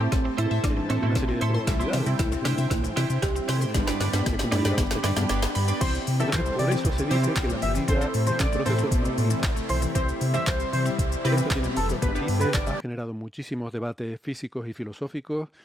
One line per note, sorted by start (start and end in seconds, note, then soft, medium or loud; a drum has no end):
0.00 0.80 A3 medium
0.00 0.80 C4 medium
0.00 3.71 E4 medium
0.00 0.80 G4 medium
0.00 1.64 C5 medium
0.00 1.65 A5 medium
0.12 0.29 A1 loud
0.12 0.20 E3 medium
0.12 0.39 C4 medium
0.12 muted clean electric guitar stroke soft
0.12 kick loud
0.12 snare medium
0.12 closed hi-hat medium
0.25 0.33 C4 medium
0.25 muted clean electric guitar stroke soft
0.37 0.46 A2 medium
0.37 0.51 C4 medium
0.37 0.50 E4 medium
0.37 0.62 E4 loud
0.37 0.50 A4 medium
0.37 0.49 C5 medium
0.37 closed hi-hat medium
0.50 0.59 A2 loud
0.50 0.62 C4 soft
0.50 0.63 E4 medium
0.50 0.63 A4 medium
0.50 0.63 C5 medium
0.50 0.59 E5 medium
0.63 0.81 A1 loud
0.63 0.72 E3 medium
0.63 0.91 D4 loud
0.63 muted clean electric guitar stroke soft
0.63 kick loud
0.63 snare medium
0.63 closed hi-hat medium
0.77 0.85 E3 medium
0.77 muted clean electric guitar stroke soft
0.89 0.98 A2 loud
0.89 0.98 E3 medium
0.89 1.02 C4 medium
0.89 1.02 E4 medium
0.89 1.02 A4 medium
0.89 1.01 C5 loud
0.89 closed hi-hat medium
1.02 1.17 A2 loud
1.02 1.53 A3 medium
1.02 1.53 C4 medium
1.02 1.14 C4 medium
1.02 1.53 E4 medium
1.02 1.14 E4 soft
1.02 1.15 A4 medium
1.02 1.15 C5 medium
1.15 1.32 A1 loud
1.15 1.52 C4 medium
1.15 muted clean electric guitar stroke soft
1.15 kick loud
1.15 snare medium
1.15 closed hi-hat medium
1.28 1.36 C4 medium
1.28 muted clean electric guitar stroke soft
1.41 1.58 A2 loud
1.41 1.54 C4 medium
1.41 1.54 E4 medium
1.41 1.53 A4 loud
1.41 1.52 C5 loud
1.41 1.49 C6 loud
1.41 closed hi-hat medium
1.54 1.66 C4 medium
1.54 1.66 E4 medium
1.54 1.67 A4 medium
1.54 1.67 C5 medium
1.54 1.62 C6 medium
1.67 1.84 C2 loud
1.67 1.75 E3 loud
1.67 1.98 G3 medium
1.67 1.98 C4 medium
1.67 1.98 E4 loud
1.67 3.72 C5 medium
1.67 3.72 G5 medium
1.67 muted clean electric guitar stroke soft
1.67 kick loud
1.67 snare medium
1.67 closed hi-hat medium
1.67 shaker medium
1.80 1.91 C4 medium
1.80 1.92 E4 medium
1.80 1.92 G4 medium
1.80 1.93 C5 medium
1.80 shaker soft
1.93 2.02 C3 loud
1.93 2.01 E3 medium
1.93 2.08 C4 medium
1.93 2.06 E4 medium
1.93 2.05 G4 medium
1.93 2.05 C5 medium
1.93 snare medium
1.93 open hi-hat medium
1.93 shaker medium
2.06 2.15 C3 loud
2.06 2.87 G3 medium
2.06 2.87 C4 medium
2.06 2.87 E4 medium
2.06 muted clean electric guitar stroke soft
2.06 shaker medium
2.19 2.36 C2 loud
2.19 2.27 E3 medium
2.19 2.46 E4 medium
2.19 muted clean electric guitar stroke medium
2.19 kick loud
2.19 snare medium
2.19 closed hi-hat medium
2.19 shaker medium
2.32 2.40 C4 medium
2.32 muted clean electric guitar stroke soft
2.32 shaker medium
2.45 2.54 C3 loud
2.45 2.58 C4 medium
2.45 2.72 D4 medium
2.45 2.58 E4 medium
2.45 2.57 G4 medium
2.45 2.57 C5 loud
2.45 snare medium
2.45 open hi-hat medium
2.45 shaker medium
2.58 2.66 C3 loud
2.58 2.70 C4 soft
2.58 2.70 E4 medium
2.58 2.70 G4 medium
2.58 2.71 C5 medium
2.58 2.66 E5 medium
2.58 shaker medium
2.70 2.88 C2 loud
2.70 2.79 E3 medium
2.70 2.95 E4 loud
2.70 muted clean electric guitar stroke soft
2.70 kick loud
2.70 snare loud
2.70 closed hi-hat medium
2.70 shaker medium
2.84 2.92 E3 medium
2.84 muted clean electric guitar stroke medium
2.84 shaker medium
2.96 3.05 C3 loud
2.96 3.04 E3 medium
2.96 3.10 C4 medium
2.96 3.08 E4 loud
2.96 3.09 E4 loud
2.96 3.09 G4 loud
2.96 3.08 C5 loud
2.96 snare loud
2.96 open hi-hat medium
2.96 shaker medium
3.09 3.18 C3 loud
3.09 3.21 C4 soft
3.09 3.21 E4 medium
3.09 3.22 G4 medium
3.09 3.22 C5 medium
3.09 shaker medium
3.22 3.40 C2 loud
3.22 3.63 G3 medium
3.22 3.63 C4 medium
3.22 3.63 E4 medium
3.22 3.59 G4 loud
3.22 muted clean electric guitar stroke medium
3.22 kick loud
3.22 snare medium
3.22 closed hi-hat medium
3.22 shaker medium
3.35 3.43 C4 medium
3.35 muted clean electric guitar stroke soft
3.35 shaker medium
3.48 3.65 C3 medium
3.48 3.61 C4 medium
3.48 3.61 E4 loud
3.48 3.60 G4 loud
3.48 3.60 C5 loud
3.48 3.56 C6 medium
3.48 snare loud
3.48 open hi-hat medium
3.48 shaker medium
3.61 3.74 C4 medium
3.61 3.74 E4 medium
3.61 3.74 G4 medium
3.61 3.75 C5 medium
3.61 3.69 C6 medium
3.61 shaker medium
3.74 3.91 G1 loud
3.74 3.82 D3 loud
3.74 4.05 G3 medium
3.74 4.05 B3 medium
3.74 4.05 D4 loud
3.74 5.79 G4 medium
3.74 5.79 D5 medium
3.74 5.79 B5 medium
3.74 muted clean electric guitar stroke medium
3.74 kick loud
3.74 snare loud
3.74 closed hi-hat medium
3.74 shaker medium
3.87 3.99 B3 medium
3.87 3.99 D4 medium
3.87 4.00 G4 medium
3.87 4.00 B4 medium
3.87 snare loud
3.87 shaker medium
4.00 4.09 G2 loud
4.00 4.08 D3 medium
4.00 4.15 B3 medium
4.00 4.13 D4 medium
4.00 4.12 G4 medium
4.00 4.12 B4 medium
4.00 snare loud
4.00 open hi-hat medium
4.00 shaker medium
4.13 4.22 G2 loud
4.13 4.94 G3 medium
4.13 4.94 B3 medium
4.13 4.94 D4 medium
4.13 muted clean electric guitar stroke soft
4.13 snare loud
4.13 shaker medium
4.26 4.43 G1 loud
4.26 4.34 D3 medium
4.26 4.53 B3 loud
4.26 muted clean electric guitar stroke soft
4.26 kick loud
4.26 snare loud
4.26 closed hi-hat medium
4.26 shaker medium
4.39 4.47 B3 medium
4.39 muted clean electric guitar stroke soft
4.39 snare loud
4.39 shaker medium
4.51 4.60 G2 loud
4.51 4.65 B3 medium
4.51 4.63 D4 loud
4.51 4.64 D4 medium
4.51 4.64 G4 medium
4.51 4.63 B4 medium
4.51 snare loud
4.51 open hi-hat medium
4.51 shaker medium
4.64 4.73 G2 loud
4.64 4.76 B3 medium
4.64 4.77 D4 medium
4.64 4.77 G4 medium
4.64 4.77 B4 medium
4.64 4.72 D5 medium
4.64 snare loud
4.64 shaker medium
4.77 4.95 G1 loud
4.77 4.85 D3 medium
4.77 5.51 B3 medium
4.77 muted clean electric guitar stroke soft
4.77 kick loud
4.77 snare loud
4.77 closed hi-hat medium
4.77 shaker medium
4.90 4.98 D3 medium
4.90 muted clean electric guitar stroke soft
4.90 snare loud
4.90 shaker medium
5.03 5.12 G2 loud
5.03 5.11 D3 medium
5.03 5.16 B3 medium
5.03 5.16 D4 medium
5.03 5.15 G4 loud
5.03 5.15 B4 loud
5.03 snare loud
5.03 open hi-hat medium
5.03 shaker medium
5.16 5.25 G2 medium
5.16 5.67 G3 medium
5.16 5.67 B3 medium
5.16 5.28 B3 medium
5.16 5.67 D4 medium
5.16 5.28 D4 medium
5.16 5.29 G4 medium
5.16 5.29 B4 medium
5.16 snare loud
5.16 shaker medium
5.29 5.46 G1 loud
5.29 5.49 B3 medium
5.29 5.42 D4 medium
5.29 5.41 G4 medium
5.29 5.41 B4 medium
5.29 snare loud
5.29 closed hi-hat medium
5.29 shaker medium
5.42 5.50 B3 medium
5.42 muted clean electric guitar stroke soft
5.42 snare loud
5.42 shaker medium
5.55 5.72 G2 loud
5.55 5.63 B5 loud
5.55 muted clean electric guitar stroke soft
5.55 open hi-hat medium
5.55 shaker medium
5.68 5.84 B3 soft
5.68 5.84 D4 medium
5.68 5.84 G4 medium
5.68 5.84 B4 medium
5.68 5.76 B5 medium
5.68 shaker medium
5.81 5.98 C2 loud
5.81 5.89 E3 loud
5.81 7.86 E3 medium
5.81 6.11 C4 medium
5.81 7.86 C4 medium
5.81 6.12 E4 medium
5.81 6.12 G4 medium
5.81 7.86 G4 medium
5.81 5.92 C5 loud
5.81 6.12 C5 medium
5.81 kick loud
5.81 closed hi-hat medium
5.81 crash loud
5.81 shaker medium
5.95 shaker medium
6.07 6.24 C3 loud
6.07 open hi-hat medium
6.07 shaker medium
6.20 6.28 E3 medium
6.20 6.91 C4 medium
6.20 6.91 E4 medium
6.20 6.91 G4 medium
6.20 6.91 A4 medium
6.20 6.31 E5 medium
6.20 shaker medium
6.33 6.50 C2 loud
6.33 6.41 E3 medium
6.33 6.54 C5 medium
6.33 kick loud
6.33 snare medium
6.33 clap loud
6.33 closed hi-hat medium
6.33 shaker medium
6.46 6.54 G3 medium
6.46 shaker medium
6.59 6.76 C3 loud
6.59 6.66 E3 medium
6.59 6.70 D5 medium
6.59 open hi-hat medium
6.59 shaker medium
6.71 6.79 C4 medium
6.71 shaker medium
6.84 7.01 C2 loud
6.84 kick loud
6.84 closed hi-hat medium
6.84 shaker medium
6.98 shaker medium
7.10 7.28 C3 loud
7.10 7.71 C4 medium
7.10 7.71 E4 medium
7.10 7.71 G4 medium
7.10 7.71 C5 loud
7.10 open hi-hat medium
7.10 shaker medium
7.23 7.31 E3 medium
7.23 shaker medium
7.36 7.53 C2 loud
7.36 kick loud
7.36 snare medium
7.36 clap loud
7.36 closed hi-hat medium
7.36 shaker medium
7.49 7.57 G3 medium
7.49 shaker medium
7.62 7.79 G1 medium
7.62 7.70 E3 medium
7.62 7.73 E5 medium
7.62 open hi-hat medium
7.62 shaker medium
7.75 7.83 E3 medium
7.75 shaker medium
7.88 8.05 A1 loud
7.88 11.98 C3 medium
7.88 7.96 E3 loud
7.88 9.93 A3 medium
7.88 7.98 C4 medium
7.88 7.98 E4 medium
7.88 11.98 E4 medium
7.88 7.98 A4 medium
7.88 7.99 C5 loud
7.88 7.98 C5 medium
7.88 kick loud
7.88 closed hi-hat medium
7.88 shaker medium
8.01 8.52 C4 medium
8.01 8.52 E4 medium
8.01 8.52 A4 medium
8.01 8.52 C5 medium
8.01 shaker medium
8.14 8.31 A2 loud
8.14 open hi-hat medium
8.14 shaker medium
8.27 8.34 E3 medium
8.27 8.38 C5 medium
8.27 shaker medium
8.40 8.57 A1 loud
8.40 8.47 E3 medium
8.40 8.61 D5 medium
8.40 kick loud
8.40 snare medium
8.40 clap loud
8.40 closed hi-hat medium
8.40 shaker medium
8.53 8.60 A3 medium
8.53 shaker medium
8.65 8.83 A2 medium
8.65 8.73 E3 medium
8.65 9.47 C4 medium
8.65 9.47 E4 medium
8.65 9.47 A4 medium
8.65 8.76 C5 medium
8.65 9.47 C5 medium
8.65 open hi-hat medium
8.65 shaker medium
8.78 8.86 C4 medium
8.78 shaker medium
8.91 9.08 A1 loud
8.91 kick loud
8.91 closed hi-hat medium
8.91 shaker medium
9.05 shaker medium
9.18 9.34 A2 loud
9.18 open hi-hat medium
9.18 shaker medium
9.30 9.38 E3 medium
9.30 shaker medium
9.43 9.60 A1 medium
9.43 kick loud
9.43 snare medium
9.43 clap loud
9.43 closed hi-hat medium
9.43 shaker medium
9.56 9.64 A3 medium
9.56 shaker medium
9.69 9.86 B1 medium
9.69 9.77 E3 medium
9.69 9.80 C5 medium
9.69 open hi-hat medium
9.69 shaker medium
9.82 9.90 E3 medium
9.82 shaker medium
9.95 10.12 C2 loud
9.95 10.03 E3 loud
9.95 12.00 G3 medium
9.95 10.25 C4 medium
9.95 10.26 E4 medium
9.95 10.26 G4 medium
9.95 10.06 C5 loud
9.95 10.26 C5 medium
9.95 kick loud
9.95 closed hi-hat medium
9.95 shaker medium
10.09 shaker medium
10.21 10.38 C3 loud
10.21 open hi-hat medium
10.21 shaker medium
10.34 10.42 E3 medium
10.34 11.05 C4 medium
10.34 11.05 E4 medium
10.34 11.05 G4 medium
10.34 11.05 C5 medium
10.34 10.45 E5 medium
10.34 shaker medium
10.47 10.64 C2 loud
10.47 10.55 E3 medium
10.47 10.68 C5 medium
10.47 kick loud
10.47 snare medium
10.47 clap loud
10.47 closed hi-hat medium
10.47 shaker medium
10.60 10.67 G3 medium
10.60 shaker soft
10.73 10.90 C3 loud
10.73 10.80 E3 medium
10.73 10.84 C5 medium
10.73 open hi-hat medium
10.73 shaker medium
10.86 10.93 C4 medium
10.86 shaker medium
10.99 11.15 C2 loud
10.99 kick loud
10.99 closed hi-hat medium
10.99 shaker medium
11.12 shaker medium
11.24 11.41 C3 loud
11.24 11.85 C4 loud
11.24 11.85 E4 medium
11.24 11.85 G4 medium
11.24 11.85 B4 loud
11.24 open hi-hat medium
11.24 shaker medium
11.37 11.45 E3 medium
11.37 shaker medium
11.50 11.67 C2 loud
11.50 kick loud
11.50 snare medium
11.50 clap loud
11.50 closed hi-hat medium
11.50 shaker medium
11.63 11.71 G3 medium
11.63 shaker medium
11.76 11.93 F1 loud
11.76 11.84 E3 medium
11.76 11.87 A4 medium
11.76 open hi-hat medium
11.76 shaker medium
11.89 11.97 E3 medium
11.89 shaker medium
12.02 12.19 G1 loud
12.02 12.10 D3 loud
12.02 12.81 D3 medium
12.02 12.12 B3 medium
12.02 12.81 B3 medium
12.02 12.12 D4 medium
12.02 12.81 G4 medium
12.02 12.12 G4 medium
12.02 12.12 B4 medium
12.02 12.13 B4 medium
12.02 kick loud
12.02 closed hi-hat medium
12.02 shaker medium
12.15 12.65 B3 medium
12.15 12.66 D4 medium
12.15 12.66 G4 medium
12.15 12.66 B4 medium
12.15 shaker medium
12.28 12.45 G2 loud
12.28 open hi-hat medium
12.28 shaker medium
12.41 12.49 D3 medium
12.41 12.52 B4 medium
12.41 shaker medium
12.54 12.71 G1 loud
12.54 12.62 D3 medium
12.54 12.75 D5 medium
12.54 kick loud
12.54 snare medium
12.54 clap loud
12.54 closed hi-hat medium
12.54 shaker medium
12.67 12.74 G3 medium
12.67 shaker medium